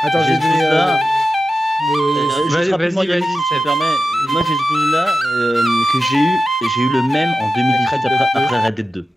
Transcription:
0.07 0.39 G5 medium
0.40 0.55 A5 medium
0.55 0.61 A5 medium
0.60 0.86 G5 medium
0.87 1.03 G5 medium
1.01 1.36 A5 loud
1.34 1.50 G5 medium
1.49 1.81 A5 medium
1.80 1.96 A#5 medium
1.95 2.00 D6 medium
1.99 2.59 C6 medium
3.21 3.37 A#5 medium
3.35 3.66 C6 medium
3.35 3.40 D6 medium
3.66 3.82 C6 loud
3.81 4.15 D6 medium
4.13 4.27 E6 medium
4.28 4.45 C6 medium
4.45 4.61 C6 medium
4.59 4.76 D6 loud
4.75 5.06 E6 loud
5.06 5.23 E6 medium
5.21 5.53 F6 medium
5.21 5.26 G6 medium
5.54 5.69 F6 loud
5.68 6.00 D6 medium
6.00 6.16 C6 loud
6.15 6.48 A5 medium
6.46 6.62 C6 loud
6.63 6.95 C6 medium
6.63 6.67 D6 medium
6.94 7.08 A#5 medium
7.09 7.15 A5 medium
7.14 7.42 G5 medium
7.40 7.56 A5 medium
7.55 7.89 G5 medium
7.87 8.02 A5 medium
8.02 8.07 A5 medium
8.06 8.35 G5 medium
8.35 8.51 G5 medium
8.50 8.55 C6 medium
8.54 8.68 A5 medium

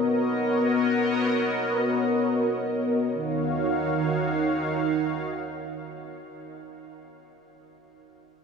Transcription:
0.00 3.10 B3 medium
0.00 3.10 F#4 medium
0.00 3.10 A#4 medium
0.00 3.10 C#5 medium
0.00 3.10 D#5 medium
3.14 6.58 D#3 medium
3.14 6.58 D#4 medium
3.14 6.58 F#4 medium
3.14 6.58 C#5 medium
3.14 6.58 F5 medium

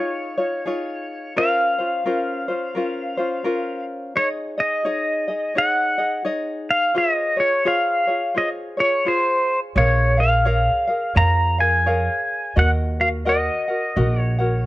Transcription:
0.00 0.38 D#4 medium
0.00 0.37 F4 medium
0.00 0.38 G#4 medium
0.00 0.36 C#5 medium
0.00 1.43 C#5 medium
0.38 0.65 D#4 medium
0.38 0.66 F4 medium
0.38 0.65 C#5 medium
0.66 1.36 D#4 medium
0.66 1.37 F4 medium
0.66 1.36 G#4 medium
0.66 1.37 C#5 medium
1.36 1.79 C#4 medium
1.36 1.79 F4 medium
1.36 1.79 A#4 medium
1.36 1.77 C5 medium
1.36 3.85 F5 loud
1.78 2.05 C#4 soft
1.78 2.05 F4 medium
1.78 2.06 C5 medium
2.06 2.48 C#4 medium
2.06 2.48 F4 medium
2.06 2.48 A#4 medium
2.06 2.47 C5 medium
2.48 2.75 C#4 medium
2.48 2.75 F4 medium
2.48 2.76 C5 medium
2.75 3.18 C#4 medium
2.75 3.17 F4 medium
2.75 3.18 A#4 medium
2.75 3.16 C5 medium
3.17 3.44 C#4 medium
3.17 3.44 F4 medium
3.17 3.45 C5 medium
3.44 4.16 C#4 medium
3.44 4.15 F4 medium
3.44 4.15 A#4 medium
3.44 4.16 C5 medium
4.15 4.58 D#4 medium
4.15 4.57 G#4 medium
4.15 4.58 C#5 medium
4.15 4.28 C#5 medium
4.15 4.56 D#5 medium
4.58 4.84 D#4 soft
4.58 4.85 G#4 medium
4.58 4.85 D#5 medium
4.58 5.58 D#5 medium
4.85 5.28 D#4 medium
4.85 5.28 G#4 medium
4.85 5.28 C#5 medium
4.85 5.27 D#5 medium
5.28 5.55 D#4 medium
5.28 5.55 G#4 soft
5.28 5.55 D#5 medium
5.55 5.98 D#4 medium
5.55 5.98 G#4 medium
5.55 5.98 C#5 medium
5.55 5.97 D#5 medium
5.55 6.23 F#5 loud
5.98 6.24 D#4 soft
5.98 6.24 G#4 medium
5.98 6.25 D#5 medium
6.25 6.95 D#4 medium
6.25 6.96 G#4 medium
6.25 6.94 C#5 medium
6.25 6.96 D#5 medium
6.71 6.97 F5 medium
6.95 7.37 F4 medium
6.95 7.37 G#4 medium
6.95 7.37 C5 medium
6.95 7.35 C#5 medium
6.95 7.40 D#5 medium
7.37 7.64 F4 soft
7.37 7.64 G#4 soft
7.37 7.65 C#5 medium
7.37 7.67 C#5 medium
7.65 8.08 F4 medium
7.65 8.07 G#4 medium
7.65 8.08 C5 medium
7.65 8.06 C#5 medium
7.65 8.37 F5 medium
8.07 8.34 F4 soft
8.07 8.35 G#4 medium
8.07 8.35 C#5 medium
8.35 8.78 F4 medium
8.35 8.77 G#4 medium
8.35 8.77 C5 medium
8.35 8.76 C#5 medium
8.35 8.49 D#5 medium
8.77 9.05 F4 soft
8.77 9.05 G#4 medium
8.77 9.05 C#5 medium
8.77 9.07 C#5 medium
9.05 9.76 F4 medium
9.05 9.76 G#4 medium
9.05 9.75 C5 medium
9.05 9.59 C5 medium
9.75 10.67 A#1 loud
9.75 10.18 G#4 medium
9.75 10.17 A#4 medium
9.75 10.18 C#5 medium
9.75 10.20 C#5 medium
9.75 10.16 F5 medium
10.17 10.44 G#4 soft
10.17 10.45 A#4 soft
10.17 10.45 F5 medium
10.17 11.20 F5 medium
10.45 10.88 G#4 medium
10.45 10.87 A#4 medium
10.45 10.88 C#5 medium
10.45 10.86 F5 loud
10.87 11.14 G#4 soft
10.87 11.15 A#4 soft
10.87 11.15 F5 medium
11.15 12.07 F2 medium
11.15 11.58 G#4 medium
11.15 11.58 A#4 medium
11.15 11.58 C#5 medium
11.15 11.57 F5 medium
11.15 11.60 A#5 loud
11.58 11.85 G#4 soft
11.58 11.86 A#4 soft
11.58 11.86 F5 medium
11.58 12.60 G#5 loud
11.86 12.56 G#4 medium
11.86 12.57 A#4 medium
11.86 12.55 C#5 medium
11.86 12.56 F5 medium
12.56 13.47 D#2 medium
12.56 12.98 F#4 medium
12.56 12.98 A#4 loud
12.56 12.98 D#5 medium
12.56 12.99 F#5 medium
12.56 12.70 F#5 loud
13.00 13.25 F#4 soft
13.00 13.25 A#4 medium
13.00 13.08 F5 medium
13.25 13.68 F#4 medium
13.25 13.67 A#4 loud
13.25 13.68 D#5 medium
13.25 14.20 D#5 medium
13.25 13.67 F#5 loud
13.68 13.95 F#4 soft
13.68 13.96 A#4 soft
13.68 13.96 F#5 soft
13.96 14.66 A#1 loud
13.96 14.39 F#4 medium
13.96 14.39 A#4 medium
13.96 14.38 D#5 medium
13.96 14.37 F#5 medium
14.20 14.64 C#5 medium
14.39 14.65 F#4 medium
14.39 14.66 A#4 medium
14.39 14.66 F#5 medium

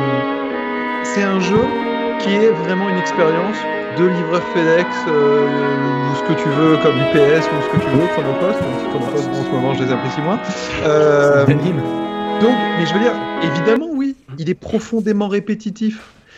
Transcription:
0.00 1.39 D#3 soft
0.00 1.17 G#3 soft
0.00 0.52 C#4 loud
0.00 0.09 D#4 medium
0.00 0.53 G#4 medium
0.00 0.54 G#4 medium
0.00 0.30 B4 medium
0.00 0.52 C#5 medium
0.09 0.42 D#4 soft
0.30 0.63 B4 soft
0.50 1.37 B3 medium
0.50 1.36 D#4 medium
0.50 0.86 G#4 medium
0.50 1.37 B4 medium
0.74 1.07 B4 soft
0.94 1.29 D#4 soft
1.17 1.38 G#3 soft
1.37 3.08 G2 medium
1.37 2.26 A#3 medium
1.37 1.82 G4 medium
1.37 2.28 A#4 medium
1.62 1.95 C#4 soft
1.80 2.25 D#4 medium
1.84 2.17 D#4 medium
2.06 2.39 A#4 soft
2.24 4.37 D#3 medium
2.24 4.38 D#4 medium
2.24 2.70 G4 medium
2.24 2.60 C#5 soft
2.49 2.82 A#4 medium
2.68 3.03 D#4 soft
2.68 3.12 A#4 medium
2.91 3.11 C#4 soft
3.10 4.75 G#2 medium
3.10 3.52 G#4 medium
3.32 3.65 B3 soft
3.53 3.86 D#4 soft
3.53 3.96 A#4 medium
3.74 4.07 G#4 soft
3.94 5.64 B4 medium
3.94 4.28 B4 medium
4.15 4.48 G#4 soft
4.35 4.79 A#3 medium
4.35 4.71 D#4 soft
4.35 4.78 A#4 medium
4.58 4.79 B3 soft
4.77 6.49 B1 medium
4.77 6.14 B3 medium
4.77 6.54 B4 medium
5.00 5.33 B3 soft
5.20 5.54 D#4 medium
5.41 5.75 F#4 soft
5.63 6.10 F#4 medium
5.63 5.98 B4 soft
5.85 6.21 F#4 soft
6.08 6.44 D#4 medium
6.08 6.55 G#4 medium
6.12 6.24 C#4 medium
6.22 6.34 B3 medium
6.31 6.44 A#3 medium
6.31 6.67 B3 soft
6.43 6.54 B3 medium
6.52 6.89 F#2 soft
6.52 7.40 E4 loud
6.52 6.97 F#4 medium
6.52 7.37 E5 medium
6.76 7.10 B3 soft
6.97 7.31 D#4 medium
6.97 8.21 G#4 medium
7.20 7.53 F#4 soft
7.38 7.81 D#4 medium
7.38 7.74 B4 medium
7.38 7.79 D#5 medium
7.63 7.95 F#4 soft
7.80 8.00 E4 medium
7.80 8.01 E5 medium
7.85 8.16 D#4 soft
8.01 8.22 B3 soft
8.01 8.23 D#4 medium
8.01 8.23 D#5 medium
8.21 9.86 A#1 medium
8.21 8.64 C#4 medium
8.21 9.08 F#4 medium
8.21 8.64 C#5 medium
8.43 8.76 C#4 soft
8.62 8.86 A#3 medium
8.62 8.98 E4 medium
8.62 8.86 A#4 medium
8.84 9.04 G#3 medium
8.84 9.18 F#4 soft
8.84 9.06 G#4 medium
9.04 11.14 F#3 medium
9.04 9.51 E4 medium
9.04 11.18 F#4 medium
9.04 9.40 C#5 soft
9.28 9.61 F#4 soft
9.49 9.92 C#4 medium
9.49 9.82 E4 soft
9.70 9.90 C#4 soft
9.90 11.58 B1 medium
9.90 10.32 D#4 medium
10.13 10.47 B3 soft
10.33 10.78 D#4 medium
10.33 10.68 D#4 soft
10.55 10.89 B4 soft
10.76 11.11 D#4 medium
10.76 11.22 G#4 medium
10.98 11.32 B4 soft
11.20 11.53 D#4 soft
11.20 11.64 F#4 medium
11.42 11.62 B3 soft
11.62 13.33 E2 medium
11.62 13.38 G#3 medium
11.62 12.06 E4 medium
11.62 13.39 G#4 medium
11.83 12.17 G#3 soft
12.04 12.39 E4 soft
12.04 12.48 G#4 medium
12.27 12.60 B4 medium
12.47 12.82 G#4 soft
12.47 12.94 A#4 medium
12.68 13.05 B4 soft
12.93 13.28 E4 medium
12.93 13.76 B4 medium
13.14 13.50 G#3 soft
13.36 13.71 B2 soft
13.36 13.76 C#4 medium
13.36 13.76 C#5 medium
13.61 13.76 G#3 soft

